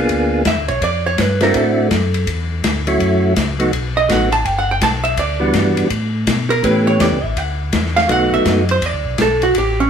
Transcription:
Already playing: A#3 B3 D4 F4 G#4
0.09 D2, kick, ride
0.45 E2 E5, kick, snare, hi-hat pedal, ride
0.57 D2
0.68 B1 C#5, ride
0.81 F2 D5, kick, ride
1.06 C#5
1.18 G2 B4, kick, snare, hi-hat pedal, ride
1.41 A3 C4 D4 E4 F#4 A#4, snare, ride
1.54 A2 A4, kick, ride
1.91 F#2, kick, snare, hi-hat pedal, ride
2.14 ride
2.27 E2, kick, ride
2.64 D2, kick, snare, hi-hat pedal, ride
2.87 F#3 A3 C#4 E4 F#4, ride
3.00 F#2, kick, ride
3.36 C#2, kick, snare, hi-hat pedal, ride
3.59 F#3 A3 B3 D#4 F#4, ride
3.73 B1, kick, ride
3.97 D#5
4.09 A1 F#3 A3 B3 D#4 F#4 F#5, kick, snare, hi-hat pedal, ride
4.32 A5, ride
4.45 G1 G5, kick, ride
4.59 F#5
4.71 G5
4.81 B1 A5, kick, snare, hi-hat pedal, ride
5.04 E5, ride
5.17 D2 D5, kick, ride
5.40 E3 G3 B3 D4 F#4
5.53 G2, kick, snare, hi-hat pedal, ride
5.76 G2, ride
5.90 A2, kick, ride
6.27 B2, kick, snare, hi-hat pedal, ride
6.50 A#4, ride
6.63 A2 E3 A3 B3 C#4 G4 B4, kick, ride
6.87 C#5
7.00 E2 D5, kick, snare, hi-hat pedal, ride
7.11 C#2
7.23 A1 E5
7.36 D2 F#5, kick, ride
7.73 E2, kick, snare, hi-hat pedal, ride
7.86 snare
7.96 F5, snare, ride
8.08 B1 F#3 A3 B3 D#4 F#4 F#5, kick, ride
8.32 B1 E5
8.45 F#2 D#5, kick, snare, hi-hat pedal, ride
8.69 C5, ride
8.82 E2, kick, ride
8.86 D5
8.93 D2
9.05 B1
9.18 B1 A4, kick, snare, hi-hat pedal, ride
9.42 F#4, ride
9.55 A1 G4, kick, ride
9.80 C#4

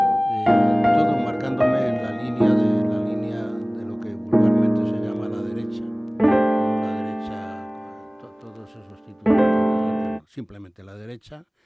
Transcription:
Already playing: G5
0.46 A#2 G#3 D#4 F5
0.84 F5
1.60 D#5
2.40 A#2 G#3 D#4
4.32 A#2 G#3 D#4
6.20 A3 D4
6.28 G4 C5
9.26 A3
9.30 D4 G4
9.38 C5

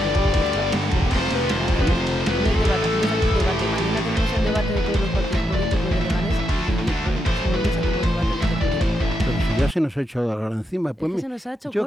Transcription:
Already playing: G1 G2 D3 G3 D5
0.15 G1, kick, ride
0.25 kick
0.34 D2, kick, ride
0.53 G1, ride
0.72 G1, snare, ride
0.92 E1, kick, ride
1.02 kick
1.11 F1 F2 C3 F3, kick, crash
1.16 C5
1.30 F1 B4, ride
1.49 F1 C5, snare, ride
1.68 A1, kick, ride
1.78 B4, kick
1.87 F1 C5, kick, ride
2.07 ride
2.26 F1 B4, snare, ride
2.45 G#1 A4, kick, ride
2.55 kick
2.64 A1 A2 E3 A3, kick, ride
2.84 A1, ride
3.03 A1, snare, ride
3.22 A1, kick, ride
3.31 kick
3.40 E1, kick, ride
3.46 G4
3.59 A1, ride
3.78 A1, ride
3.97 A1, ride
4.16 A1 A2 E3 A3 C5, kick, ride bell
4.36 A1 A2 E3, kick
4.47 A2 E3 B4
4.55 A1 A2 E3, kick, snare, ride bell
4.75 E2 A2 E3 B4, kick
4.86 A2 E3
4.94 A1 A2 E3 C5, kick, ride bell
5.14 A2 E3, kick
5.24 A2 E3
5.33 A1 A2 E3 E5, kick, snare, ride bell
5.52 E1 A2 E3 D5, kick
5.62 A2 E3
5.71 A1 A2 E3 C5, kick, ride bell
5.91 A1 A2 E3 E5, kick
6.01 A2 E3
6.10 A1 A2 E3, kick, snare, ride bell
6.30 A1 A2 E3, kick
6.39 A2 E3
6.48 D2 D3 A3 D4, kick, ride bell
6.68 A2 D3 A3, kick
6.79 D3 A3
6.87 D2 D3 A3 D4, kick, snare, ride bell
7.06 D3 A3, kick
7.17 D3 A3
7.26 A1 A2 E3 A3 C5, kick, ride bell
7.45 A1 A2 E3, kick
7.54 A2 E3 B4
7.64 A1 A2 E3, kick, snare, ride bell
7.83 E2 A2 E3 B4, kick
7.93 A2 E3
8.03 A1 A2 E3 C5, kick, ride bell
8.22 A2 E3, kick
8.33 A2 E3
8.40 A1 A2 E3 E5, kick, snare, ride bell
8.60 E1 A2 E3 D5, kick
8.71 A2 E3
8.81 A1 A2 E3 C5, kick, ride bell
9.00 A1 A2 E3 E5, kick
9.11 A2 E3
9.20 A1 A2 E3, kick, snare, ride bell
9.39 A1 A2 E3, kick
9.51 A2 E3
9.58 G1 A2 E3, kick, ride bell

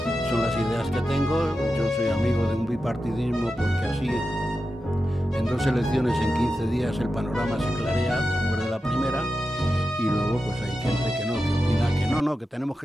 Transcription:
0.04 B1 B2 E3 G#3 B3 G#4 E5
0.54 G#4
0.80 F#1 F#2 C#3 F#3 G#3 A#3 F#4 A#4
0.93 F#4
1.05 G#4
1.55 C#2 C#3 G#3 A#3 F#4 C#5
2.05 F#1 F#2 C#3 F#3 G#3 A#3 F#4
2.57 A1
2.64 G#1
2.70 A1
2.76 A#1 D#3
2.82 B1 B2 G#3 B3 F#4
3.32 D#5
3.45 E5
3.57 F#1 F#2 D#3 G#3 B3 F#4 F#5
3.82 C#2 C#3 E3 G#3 C#4 G#4 G#5
4.06 G#1 G#2 E3 G#3 C#4 A#5
4.10 G#4
4.83 F#1 F#2 F#3 A#3 C#4 G#4
5.33 C#5
5.45 D#5
5.58 C#2 C#3 F#3 A#3 C#4 G#4 F#5
5.82 G#1 G#2 F#3 B3 D#4 G#4 G#5
6.06 D#1 D#2 F#3 B3 D#4 G#4 A#5
6.58 F#1
6.64 F1
6.71 F#1
6.77 G1
6.81 G#1 G#2 E3 G#3 C#4 G#4
7.34 B4
7.47 C#5
7.57 G#1 G#2 E3 G#3 C#4 G#4 D#5
7.83 F#1 F#2 D#3 F#3 B3 F#4 E5
8.07 F#1 F#2 D#3 F#3 B3 F#4 F#5
8.33 F#1 F#2 C#3 F#3 A#3 E4
8.59 C#5
8.82 B1 B2 D#3 F#3 B3 F#4 D#5
9.58 F#1 F#2 D#3 F#3 B3 F#4
10.06 B1 B2 D#3 F#3 B3 F#4
10.35 F#5
10.84 B1 B2 C#3 F#3 B3 C#4 D4 B4 E5
11.33 F#1 F#2 D3 F#3 B3 D4 B4 D5
11.37 D4
11.86 F#5
12.09 B1 B2 F#3 B3 C#4 D4 B4

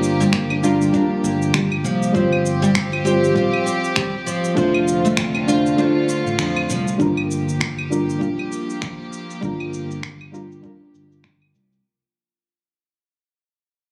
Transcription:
Already playing: G1 F3 G3 A#3 D4 F4 G4 A#4
0.03 shaker
0.20 G3, shaker
0.33 A#3, finger snap, kick, shaker
0.50 D4, claves
0.63 G3 D4 F4 A#4, shaker
0.82 shaker
0.91 G3 D4 F4, kick, shaker
0.96 A#4
1.24 G1 A#3, shaker
1.42 shaker
1.54 G3, finger snap, kick, shaker
1.72 claves
1.84 C2 F3, shaker
2.03 shaker
2.13 G1 F3 G3 C4 F4 G4, kick, shaker
2.17 C5
2.33 claves
2.46 shaker
2.62 G3, shaker
2.75 C4, finger snap, kick, shaker
2.92 F4, claves
3.05 G3 C4 F4 G4 C5, shaker
3.24 shaker
3.34 A#1 G3 C4 F4 C5, kick, shaker
3.53 claves
3.66 C4, shaker
3.84 shaker
3.96 G3, finger snap, kick, shaker
4.26 F3, shaker
4.45 shaker
4.55 F1 D3 F3 A3 D4 F4 C5, kick, shaker
4.74 claves
4.88 shaker
5.05 A3, shaker
5.17 C4, finger snap, kick, shaker
5.35 D4, claves
5.47 A3 D4 F4 C5, shaker
5.66 shaker
5.76 A3 D4 F4, shaker
5.80 C5
6.09 F4, shaker
6.26 A1, shaker
6.39 F2 F3, finger snap, shaker
6.56 claves
6.69 C2 F3, shaker
6.88 shaker
6.98 G1 F3 G3 A#3 D4 F4 G4 A#4, kick, shaker
7.17 claves
7.31 shaker
7.49 shaker
7.61 finger snap, kick, shaker
7.79 claves
7.90 G3 D4 F4 A#4, shaker
8.10 shaker
8.19 A#1 G3 D4 F4, kick, shaker
8.23 A#4
8.39 claves
8.52 shaker
8.70 shaker
8.82 finger snap, kick, shaker
9.13 shaker
9.31 shaker
9.41 G1 G3 D4 F4 A#4, kick, shaker
9.60 claves
9.74 shaker
9.91 shaker
10.03 finger snap, kick, shaker
10.21 claves
10.32 G3 D4 F4 A#4, shaker
10.52 shaker
10.62 G3 D4 F4, kick, shaker
10.66 A#4
10.94 G1, shaker
11.12 shaker
11.24 finger snap, kick, shaker
11.42 claves
11.55 C2, shaker
11.72 shaker

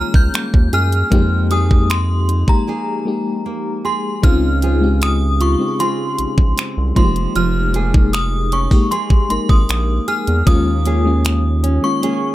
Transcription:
Already playing: D#3 G3 G#3 A#3 C#4 F4 G#4 F6
0.14 C#2 G6, kick
0.34 A#3, finger snap, closed hi-hat
0.54 D#2, kick
0.73 F#2 G#4 F6, closed hi-hat
0.92 closed hi-hat
1.10 F2 F3 G#3 A#3 D#4 G4, kick, closed hi-hat
1.51 A#3 D#4 G#4 D#6, closed hi-hat
1.69 G#3 A#3 D#4 G4, kick
1.90 C6, finger snap, closed hi-hat
2.29 D#4, closed hi-hat
2.47 G#3 A#3 D#4 G4 A#5, kick
2.67 A#3 D#4 G#4
3.05 G#3 A#3 D#4 G4
3.46 A#3
3.85 G#4 C6
4.22 C#2 C#3 G#3 C4 D#4 F4 F6, kick, closed hi-hat
4.62 C4 F4 G#4, closed hi-hat
4.81 G#3 C4 D#4 G4
5.02 D#6, finger snap, closed hi-hat
5.40 F4 C#6, closed hi-hat
5.59 G#3 C4 D#4 G4
5.68 G#4
5.79 C4 F4 G#4 C6, closed hi-hat
6.19 A#1, closed hi-hat
6.38 A#1, kick
6.57 C4, finger snap, closed hi-hat
6.77 C2
6.95 F1 F3 G#3 A#3 D#4 F4 C6, kick, closed hi-hat
7.05 G4
7.16 closed hi-hat
7.35 F1 F3 F6, closed hi-hat
7.74 A#3 D#4 G#4, closed hi-hat
7.92 G#3 A#3 D#4 G#4, kick
8.13 D#6, finger snap, closed hi-hat
8.52 C#4 C#6, closed hi-hat
8.70 G#3 A#3 D#4 G4, kick
8.91 A#3 D#4 G#4 C6, closed hi-hat
9.10 kick
9.29 G#1 G#3 A#3 D#4 A#4 C6, closed hi-hat
9.49 G#1 D#6, kick
9.69 A#1 A#3, finger snap, closed hi-hat
10.08 G#4 F6, closed hi-hat
10.27 E2, closed hi-hat
10.46 D#2 D#3 G#3 A#3 C#4 F4 D#6, kick, closed hi-hat
10.85 A#3 C#4 G#4, closed hi-hat
11.04 G#3 A#3 C#4 F4
11.25 finger snap, closed hi-hat
11.63 C#4, closed hi-hat
11.82 G#3 A#3 C#4 F4 C#6
12.02 A#3 C#4 G#4, closed hi-hat

